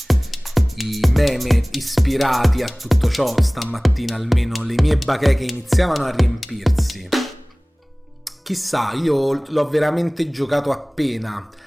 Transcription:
0.10 kick, cabasa
0.23 cabasa
0.34 closed hi-hat
0.46 cabasa
0.56 kick, cabasa
0.69 cabasa
0.80 closed hi-hat
0.93 cabasa
1.04 kick, cabasa
1.16 kick, cabasa
1.27 closed hi-hat
1.41 cabasa
1.51 kick, cabasa
1.64 cabasa
1.74 closed hi-hat
1.87 cabasa
1.98 kick, cabasa
2.10 cabasa
2.21 closed hi-hat
2.33 cabasa
2.44 kick, cabasa
2.58 cabasa
2.68 closed hi-hat
2.80 cabasa
2.91 kick, cabasa
3.04 kick, cabasa
3.15 closed hi-hat
3.27 cabasa
3.38 kick
3.62 closed hi-hat
3.85 kick
4.09 closed hi-hat
4.32 kick
4.55 closed hi-hat
4.79 kick
4.91 kick
5.02 closed hi-hat
5.26 kick
5.49 closed hi-hat
5.73 kick
5.96 closed hi-hat
6.19 kick
6.43 closed hi-hat
6.66 kick
6.79 kick
6.90 closed hi-hat
7.13 snare

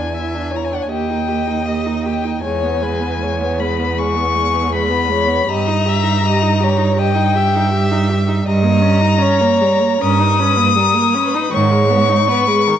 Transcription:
Already playing: E2 D4 D5 G#5
0.14 E4 E5
0.34 D4
0.51 E4 C#5
0.56 A#5
0.65 G#5
0.71 D4 F#5
0.82 G#5
0.89 D#2 G4 D#5 G5
1.10 D#4
1.28 G4
1.47 D#4
1.66 G4 D#5
1.86 D#4
2.03 G4 G5
2.24 D#4
2.41 E2 G#3 C#5 G#5
2.63 B3
2.81 G#3 B4
3.00 B3
3.19 G#3 C#5
3.40 B3
3.59 G#3 B4 B5
3.79 B3
3.97 G#3 G#4 C#6
4.16 B3
4.34 G#3
4.54 B3
4.72 G#3 B4 B5
4.90 B3
5.09 G#3 C#5
5.27 B3
5.47 G2 G4 D#5 A#5
5.67 D#4
5.85 G4 E5
6.03 D#4
6.23 G4 D#5
6.42 D#4
6.60 G4
6.64 C#5
6.78 D#4
6.96 G4 D#5 G5
7.15 D#4
7.35 G4 E5
7.55 D#4
7.73 G4
7.91 D#4
8.09 G4
8.28 D#4
8.44 G2 G3 D#5 A#5
8.63 A#3
8.81 C#4
9.01 D#4
9.18 C#4
9.22 C#5
9.41 A#3
9.62 G3
9.80 A#3
10.01 G2 C#4 A#4 D#6
10.19 D#4
10.40 C#4 B4
10.57 A#3
10.76 G3 A#4
10.95 A#3
11.14 C#4 B4
11.34 D#4
11.52 G#2 D#3 C#5 C#6
11.71 G#3
11.90 B3
12.09 D#4
12.28 B3 B4
12.48 G#3
12.68 D#3 A#4

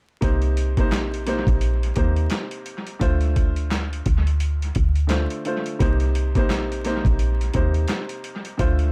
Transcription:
0.21 C2 C3 A#3 D#4 C5, kick, closed hi-hat
0.42 closed hi-hat
0.57 closed hi-hat
0.77 A#1 C3 A#3 D#4 C5, kick, closed hi-hat
0.92 snare, clap, closed hi-hat
1.14 closed hi-hat
1.26 C3 A#3 D#4 C5, snare, closed hi-hat
1.47 A#1, kick, closed hi-hat
1.61 closed hi-hat
1.83 closed hi-hat
1.95 D#2 C3 A#3 D#4 C5, kick, closed hi-hat
2.16 closed hi-hat
2.30 snare, clap, closed hi-hat
2.51 closed hi-hat
2.66 closed hi-hat
2.87 closed hi-hat
2.99 D2 D3 A3 F4 C5, kick, closed hi-hat
3.21 closed hi-hat
3.36 kick, closed hi-hat
3.56 closed hi-hat
3.71 snare, clap, closed hi-hat
3.93 closed hi-hat
4.06 D2, kick, closed hi-hat
4.27 closed hi-hat
4.40 closed hi-hat
4.62 closed hi-hat
4.75 D2, kick, closed hi-hat
4.95 closed hi-hat
5.07 D3 A3 F4 C5, snare, clap, closed hi-hat
5.30 closed hi-hat
5.45 D3 A3 F4 C5, closed hi-hat
5.66 closed hi-hat
5.79 C2 C3 A#3 D#4 C5, kick, closed hi-hat
6.00 closed hi-hat
6.15 closed hi-hat
6.35 A#1 C3 A#3 D#4 C5, kick, closed hi-hat
6.50 snare, clap, closed hi-hat
6.72 closed hi-hat
6.84 C3 A#3 D#4 C5, snare, closed hi-hat
7.05 A#1, kick, closed hi-hat
7.19 closed hi-hat
7.41 closed hi-hat
7.54 D#2 C3 A#3 D#4 C5, kick, closed hi-hat
7.74 closed hi-hat
7.88 snare, clap, closed hi-hat
8.09 closed hi-hat
8.24 closed hi-hat
8.45 closed hi-hat
8.57 D2 D3 A3 F4 C5, kick, closed hi-hat
8.79 closed hi-hat

